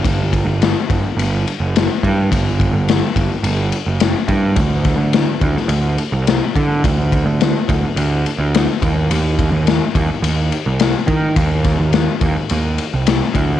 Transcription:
<<
  \new Staff \with { instrumentName = "Picked electric bass" } { \clef bass \time 4/4 \tempo 4 = 106 g,,8. g,,8 r16 g,,16 r16 g,,8 r16 fis,,8 r16 g,8 | g,,8. g,,8 r16 g,,16 r16 g,,8 r16 fis,,8 r16 g,8 | d,8. d,8 r16 d,16 r16 d,8 r16 c,8 r16 d8 | d,8. d,8 r16 d,16 r16 d,8 r16 d,8 r16 ees,8 |
ees,8. ees,8 r16 ees,16 r16 ees,8 r16 c,8 r16 ees8 | ees,8. ees,8 r16 ees,16 r16 ees,8 r16 c,8 r16 d,8 | }
  \new DrumStaff \with { instrumentName = "Drums" } \drummode { \time 4/4 <bd cymr>8 <bd cymr>8 <cymr sn>8 <bd cymr>8 cymr8 cymr8 <cymr sn>8 <bd cymr>8 | <bd cymr>8 <bd cymr>8 <cymr sn>8 <bd cymr>8 cymr8 cymr8 <cymr sn>8 <bd cymr>8 | <bd cymr>8 <bd cymr sn>8 <cymr sn>8 <bd cymr>16 sn16 cymr8 cymr8 <cymr sn>8 <bd cymr>8 | <bd cymr>8 <bd cymr>8 <cymr sn>8 <bd cymr>8 cymr8 cymr8 <cymr sn>8 <bd cymr>8 |
cymr8 <bd cymr>8 <cymr sn>8 <bd cymr>8 cymr8 cymr8 <cymr sn>8 <bd cymr>8 | <bd cymr>8 <bd cymr sn>8 <cymr sn>8 <bd cymr>8 cymr8 cymr8 <cymr sn>8 <bd cymr>8 | }
>>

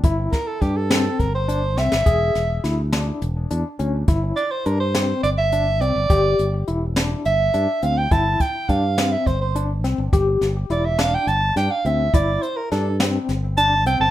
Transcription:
<<
  \new Staff \with { instrumentName = "Soprano saxophone" } { \time 7/8 \key g \dorian \tempo 4 = 104 r8 bes'16 a'16 g'16 a'8. bes'16 c''8. e''8~ | e''4 r2 r8 | r8 d''16 c''16 bes'16 c''8. d''16 e''8. d''8~ | d''4 r4 e''4 f''16 g''16 |
a''8 g''8 f''8. e''16 c''16 c''8 r8. | r4 d''16 e''16 f''16 g''16 a''8 g''16 f''16 e''8 | d''8 c''16 bes'16 a'8 r4 a''8 g''16 a''16 | }
  \new Staff \with { instrumentName = "Tine electric piano" } { \time 7/8 \key g \dorian e'4 d'8 c'4 d'8 c'8 | gis'4 e'8 d'4 d'8 cis'8 | e'4 d'8 c'4 d'8 c'8 | g'4 e'8 d'4 d'8 c'8 |
e'4 d'8 c'4 d'8 c'8 | g'4 e'8 d'4 d'8 c'8 | e'4 d'8 c'4 d'8 c'8 | }
  \new Staff \with { instrumentName = "Fingered electric bass" } { \clef bass \time 7/8 \key g \dorian g,,8 r8 g,4 g,,4 c,16 g,,16 | e,,8 e,,8 d,4 e,,8 e,16 r16 d,8 | g,,8 r8 g,4 g,,4 c,16 g,,16 | g,,8 g,,8 e,,4 g,,8 g,16 r16 d,8 |
g,,8 r8 g,4 g,,4 c,16 g,,16 | g,,8 g,,8 e,,4 g,,8 g,16 r16 d,8 | g,,8 r8 g,4 g,,4 c,16 g,,16 | }
  \new DrumStaff \with { instrumentName = "Drums" } \drummode { \time 7/8 <hh bd>8 <hh bd sn>8 <hh bd>8 <hh sn>8 <hh bd>8 hh8 sn16 sn16 | <hh bd>8 <hh sn>8 <hh sn>8 <hh sn>8 hh8 hh8 hh8 | <hh bd>8 hh8 hh8 <hh sn>8 hh8 hh8 hh8 | <hh bd>8 hh8 hh8 <hh sn>8 hh8 hh8 hh8 |
<hh bd>8 <hh bd>8 <hh bd>8 <hh sn>8 <hh bd>8 hh8 <hh sn>8 | <hh bd>8 <hh sn>8 hh8 <hh sn>8 hh8 <hh sn>8 hh8 | <hh bd>8 hh8 <hh sn>8 <hh sn>8 <hh sn>8 hh8 hh8 | }
>>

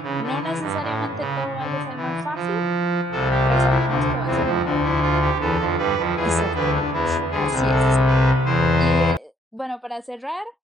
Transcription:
<<
  \new Staff \with { instrumentName = "Pipe organ" } { \time 4/4 \key a \phrygian \tempo 4 = 78 cis16 d16 e16 g,16 a,8 cis8 d8 e8 f4 | a'16 g'16 f'16 e'16 d'8 c'8 d'16 e'16 f'16 g'16 a'8 b'8 | gis'16 a'16 b'16 d'16 e'8 gis'8 a'8 b'8 c''4 | }
  \new Staff \with { instrumentName = "Pipe organ" } { \clef bass \time 4/4 \key a \phrygian r1 | <c, c>4 <d, d>8 <e, e>16 <f, f>16 <d, d>4 <e, e>16 <f, f>16 <g, g>16 <f, f>16 | <e, e>8 <d, d>8 <e, e>8 <d, d>16 <c, c>4~ <c, c>16 <e, e>4 | }
>>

